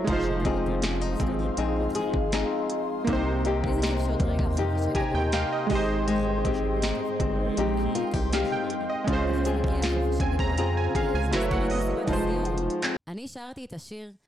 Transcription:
0.04 analog synth bass F1, nylon-string guitar F3, synth keys G#3 D#4, ambient pad G#4 D#5 F5 C6, kick, closed hi-hat
0.10 synth keys F4 C5
0.45 nylon-string guitar C4 D#4 G#4, kick, closed hi-hat
0.82 nylon-string guitar C#4, snare, closed hi-hat
1.01 nylon-string guitar D#4
1.20 analog synth bass G#1, nylon-string guitar C4, harp G#4, kick, closed hi-hat
1.44 harp C5
1.57 analog synth bass A#1, nylon-string guitar C4 D#4 G#4, closed hi-hat
1.68 harp D#5
1.95 nylon-string guitar G#4, closed hi-hat
2.14 analog synth bass G#1, kick
2.32 nylon-string guitar C4 D#4 G#4, snare, closed hi-hat
2.70 closed hi-hat
3.04 analog synth bass C2, nylon-string guitar C3, synth keys A#3 D#4, ambient pad A#4 G5, kick, closed hi-hat
3.10 synth keys G4 C5
3.45 nylon-string guitar A#3 D#4 G4, closed hi-hat
3.64 kick
3.82 nylon-string guitar D#4, snare, closed hi-hat
4.20 analog synth bass D#2, nylon-string guitar A#3, kick, closed hi-hat
4.39 kick
4.57 analog synth bass F2, nylon-string guitar A#3 D#4 G4, harp D#4, closed hi-hat
4.95 nylon-string guitar G4, synth keys G#5 A#5, kick, closed hi-hat
5.14 analog synth bass D#2, synth keys G5
5.32 nylon-string guitar A#3 D#4 G4, synth keys F5 G5, snare, closed hi-hat
5.52 synth keys D#5
5.67 analog synth bass G#1, synth keys G#3 D#4, nylon-string guitar G#3, ambient pad G#3, kick, open hi-hat
5.71 synth keys G4 D#5
5.75 synth keys C5
6.08 nylon-string guitar G#3, closed hi-hat
6.45 nylon-string guitar C4 D#4 G4, kick, closed hi-hat
6.82 nylon-string guitar D#4, snare, closed hi-hat
7.20 analog synth bass G1, nylon-string guitar C4, kick, closed hi-hat
7.57 analog synth bass A#1, nylon-string guitar C4 D#4 G4, closed hi-hat
7.95 nylon-string guitar F4, harp A#4, closed hi-hat
8.14 analog synth bass C2, nylon-string guitar G4, kick
8.32 nylon-string guitar C4 D#4 G4, synth keys F5, snare, closed hi-hat
8.52 synth keys G5
8.70 closed hi-hat
8.90 synth keys D#5
9.04 analog synth bass C#2, nylon-string guitar C#3, synth keys G#3 C#4, ambient pad G#4 C5 F5, kick, closed hi-hat
9.10 synth keys F4 C5
9.45 nylon-string guitar C4 F4 G#4, closed hi-hat
9.64 kick
9.82 nylon-string guitar F4, snare, closed hi-hat
10.20 analog synth bass D#2, nylon-string guitar C4, synth keys G#5, kick, closed hi-hat
10.39 synth keys A#5, kick
10.58 analog synth bass F2, nylon-string guitar C4 F4 G#4, synth keys A#5, closed hi-hat
10.77 synth keys G#5
10.95 nylon-string guitar G#4, synth keys F5, kick, closed hi-hat
11.14 analog synth bass C#2, synth keys G#5
11.31 analog synth bass F#1, nylon-string guitar F#3, synth keys A3 E4 F#4 E5, harp B4, snare, closed hi-hat
11.36 synth keys C#5
11.51 synth keys F#5, kick
11.57 harp G#5
11.70 synth keys D#5, open hi-hat
12.04 analog synth bass F1, nylon-string guitar F3, synth keys G3 D#4, ambient pad G#4 D#5 F5 G#5, kick, closed hi-hat
12.10 synth keys G#3 F4 C5
12.45 closed hi-hat
12.58 closed hi-hat
12.70 closed hi-hat
12.82 nylon-string guitar C4, clap, closed hi-hat

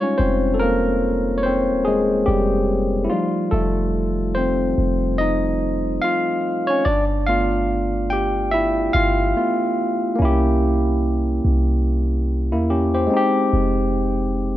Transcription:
Already playing: tine electric piano G3 G#3 D#4 F4 F5
0.00 tine electric piano C#4 C#5
0.18 808-style bass F1, tine electric piano C4 C5
0.54 tine electric piano A4
0.60 tine electric piano A#3 A#4
1.38 tine electric piano C#5
1.43 tine electric piano C4 C5
1.69 808-style bass D#1
1.85 tine electric piano G#3 G#4
2.26 808-style bass F1, tine electric piano G3 G4
3.04 tine electric piano E4
3.10 tine electric piano F3 G3 A3 D#4 F4
3.51 808-style bass F1, tine electric piano A3 A4
4.35 tine electric piano C4 C5
4.78 808-style bass F1
5.18 tine electric piano D#4 D#5
6.02 tine electric piano F4 F5
6.67 tine electric piano C#4 C#5
6.85 808-style bass G1, tine electric piano D4 D5
7.27 tine electric piano A3 B3 F4 F5
8.10 tine electric piano G4 G5
8.51 tine electric piano E4 E5
8.93 808-style bass G1, tine electric piano F4 F5
9.36 tine electric piano A3 B3 F4
10.16 tine electric piano A#3 C#4
10.20 808-style bass C2, tine electric piano E4
10.25 tine electric piano G4
11.45 808-style bass C2
12.52 808-style bass E2, tine electric piano A#3 E4
12.70 tine electric piano C#4 G4
12.94 tine electric piano G4 C5
13.07 tine electric piano G#3 C4
13.13 tine electric piano D#4 G4
13.53 808-style bass F1

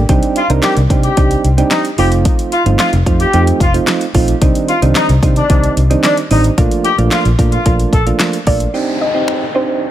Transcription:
0.09 fingered electric bass C2, synth keys G3 C4 D4 D#4 G4, kick, closed hi-hat
0.23 closed hi-hat
0.36 horn section F4, closed hi-hat
0.50 fingered electric bass C2, synth keys G3 C4 D4 D#4 A#4, closed hi-hat
0.63 horn section G4, snare, clap, closed hi-hat
0.77 fingered electric bass C2, closed hi-hat
0.90 fingered electric bass C3, synth keys G3 C4 D4 D#4 G4, kick, closed hi-hat
1.03 horn section G4, closed hi-hat
1.17 fingered electric bass C2, synth keys G3 C4 D4 D#4 G4, kick, closed hi-hat
1.31 closed hi-hat
1.44 fingered electric bass C2, closed hi-hat
1.58 synth keys G3 C4 D4 D#4 G4, closed hi-hat
1.71 horn section D#4, snare, clap, closed hi-hat
1.85 closed hi-hat
1.98 fingered electric bass F1, synth keys F3 A3 C4 D#4 F4, horn section G4, open hi-hat
2.12 closed hi-hat
2.25 kick, closed hi-hat
2.39 closed hi-hat
2.52 horn section F4, closed hi-hat
2.66 fingered electric bass G1, synth keys F3 A3 C4 D#4 F4, closed hi-hat
2.79 horn section F4, snare, clap, closed hi-hat
2.93 fingered electric bass F1, closed hi-hat
3.06 fingered electric bass F2, synth keys F3 A3 C4 D#4 F4, kick, closed hi-hat
3.20 horn section G4, closed hi-hat
3.33 fingered electric bass F2, synth keys F3 A3 C4 D#4 G4, closed hi-hat
3.47 closed hi-hat
3.60 fingered electric bass F1, horn section F4, kick, closed hi-hat
3.74 synth keys F3 A3 C4 D#4 F4, closed hi-hat
3.87 snare, clap, closed hi-hat
4.01 closed hi-hat
4.14 fingered electric bass A#1, synth keys F3 A3 C4 D#4 F4, kick, open hi-hat
4.28 closed hi-hat
4.41 fingered electric bass C2, synth keys D#3 G3 C4 D4 D#4, kick, closed hi-hat
4.55 closed hi-hat
4.68 horn section F4, closed hi-hat
4.82 fingered electric bass C2, synth keys D#3 G3 C4 D4 D#4, closed hi-hat
4.95 horn section D#4, snare, clap, closed hi-hat
5.09 fingered electric bass C2, closed hi-hat
5.23 fingered electric bass C3, synth keys D#3 G3 C4 D4 D#4, kick, closed hi-hat
5.36 horn section D4, closed hi-hat
5.49 fingered electric bass C2, synth keys D#3 G3 C4 D4 D#4, kick, closed hi-hat
5.64 closed hi-hat
5.77 fingered electric bass C2, closed hi-hat
5.90 synth keys D#3 G3 C4 D4 D#4, closed hi-hat
6.04 horn section D4, snare, clap, closed hi-hat
6.17 closed hi-hat
6.31 fingered electric bass A1, synth keys D#3 G3 C4 D4 D#4, horn section D#4, open hi-hat
6.44 closed hi-hat
6.58 fingered electric bass A#1, synth keys F3 A3 A#3 D4 F4, kick, closed hi-hat
6.71 closed hi-hat
6.85 horn section G4, closed hi-hat
6.98 fingered electric bass A#1, synth keys F3 A3 A#3 D4 F4, closed hi-hat
7.11 horn section F4, snare, clap, closed hi-hat
7.25 fingered electric bass A#1, closed hi-hat
7.39 fingered electric bass A#2, synth keys F3 A3 A#3 D4 F4, kick, closed hi-hat
7.52 horn section F4, closed hi-hat
7.66 fingered electric bass A#1, synth keys F3 A3 A#3 D4 F4, kick, closed hi-hat
7.80 closed hi-hat
7.93 fingered electric bass A#1, horn section A4, kick, closed hi-hat
8.06 synth keys F3 A3 A#3 D4 F4, closed hi-hat
8.20 snare, clap, closed hi-hat
8.33 closed hi-hat
8.47 fingered electric bass A#1, synth keys F3 A3 A#3 D4 F4, synth pluck D5, kick, open hi-hat
8.60 closed hi-hat
8.74 synth keys C4 D4 D#4 G4, downlifter
9.01 synth pluck D#5
9.14 synth keys C4 D#4 G4
9.28 finger snap
9.55 synth keys C4 D4 D#4 G4, synth pluck C5

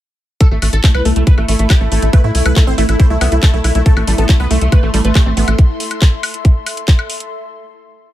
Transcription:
0.41 synth texture A3 E4, analog synth pad A4, supersaw synth A4, kick, closed hi-hat
0.51 analog synth bass A1, supersaw synth A3
0.62 analog synth bass A1, supersaw synth A3, open hi-hat, high woodblock
0.73 analog synth bass A1, supersaw synth A4, closed hi-hat
0.84 supersaw synth A3, kick, clap, closed hi-hat
0.89 analog synth pad E5
0.95 analog synth bass C2, supersaw synth B4, analog synth pad B5, high woodblock
1.05 analog synth bass C2, supersaw synth A3, open hi-hat
1.16 analog synth bass C2, supersaw synth A3, closed hi-hat
1.27 supersaw synth B4, kick, closed hi-hat
1.38 analog synth bass A1, supersaw synth A3, high woodblock
1.48 analog synth bass A1, supersaw synth A3, open hi-hat
1.59 analog synth bass A1, supersaw synth A3, closed hi-hat
1.70 supersaw synth G4, kick, clap, closed hi-hat, high woodblock
1.81 analog synth bass A1, supersaw synth A3
1.92 analog synth bass A1, supersaw synth A3, open hi-hat
2.02 analog synth bass A1, supersaw synth A3, closed hi-hat
2.13 synth arpeggio sound A3, supersaw synth B4, kick, closed hi-hat, high woodblock
2.24 analog synth bass A2, synth arpeggio sound A3, supersaw synth E4
2.35 analog synth bass C2, supersaw synth E4, open hi-hat
2.46 analog synth bass C2, synth arpeggio sound A4, supersaw synth B4, closed hi-hat, high woodblock
2.56 synth arpeggio sound A3, supersaw synth E4, kick, clap, closed hi-hat
2.67 analog synth bass A1, synth arpeggio sound C4, supersaw synth C5
2.78 analog synth bass A1, synth arpeggio sound A3, supersaw synth E4, open hi-hat
2.89 analog synth bass A1, supersaw synth E4, closed hi-hat, high woodblock
3.00 synth arpeggio sound E4, supersaw synth C5, kick, closed hi-hat
3.10 analog synth bass C2, synth arpeggio sound A3, supersaw synth E4
3.21 analog synth bass C2, synth arpeggio sound B3, supersaw synth E4, open hi-hat, high woodblock
3.32 analog synth bass C2, synth arpeggio sound A3, supersaw synth E4, closed hi-hat
3.43 synth arpeggio sound A3, supersaw synth A4, kick, clap, closed hi-hat
3.53 analog synth bass B1, synth arpeggio sound A3, supersaw synth E4
3.64 analog synth bass B1, supersaw synth E4, open hi-hat, high woodblock
3.72 analog synth bass B1, synth arpeggio sound A3, supersaw synth E4, analog synth pad C6, closed hi-hat
3.86 synth arpeggio sound A3, supersaw synth A4, kick, closed hi-hat
3.97 analog synth bass A1, synth arpeggio sound A3, supersaw synth A3, high woodblock
4.07 analog synth bass A1, synth arpeggio sound G3, supersaw synth A3, open hi-hat
4.18 analog synth bass A1, synth arpeggio sound B3, supersaw synth A4, closed hi-hat
4.29 supersaw synth A3, synth arpeggio sound E4, kick, clap, closed hi-hat
4.40 analog synth bass C2, synth arpeggio sound B3, supersaw synth B4, high woodblock
4.51 analog synth bass C2, synth arpeggio sound A3, supersaw synth A3, open hi-hat
4.61 analog synth bass C2, supersaw synth A3, closed hi-hat
4.72 synth arpeggio sound A3, supersaw synth B4, kick, closed hi-hat, high woodblock
4.83 analog synth bass A1, supersaw synth A3, synth arpeggio sound A3
4.94 analog synth bass A1, synth arpeggio sound G3, supersaw synth A3, open hi-hat
5.05 analog synth bass A1, supersaw synth A3, synth arpeggio sound B4, closed hi-hat
5.15 synth arpeggio sound A3, supersaw synth G4, kick, clap, closed hi-hat, high woodblock
5.26 analog synth bass A1, supersaw synth A3, synth arpeggio sound C4
5.37 analog synth bass A1, supersaw synth A3, synth arpeggio sound B3, open hi-hat
5.48 analog synth bass A1, supersaw synth A3, closed hi-hat, high woodblock
5.59 kick, closed hi-hat
5.80 open hi-hat
5.91 closed hi-hat, high woodblock
6.02 kick, clap, closed hi-hat
6.23 open hi-hat, high woodblock
6.34 closed hi-hat
6.45 kick, closed hi-hat
6.66 open hi-hat, high woodblock
6.77 closed hi-hat
6.88 kick, clap, closed hi-hat
6.99 high woodblock
7.10 open hi-hat
7.20 closed hi-hat

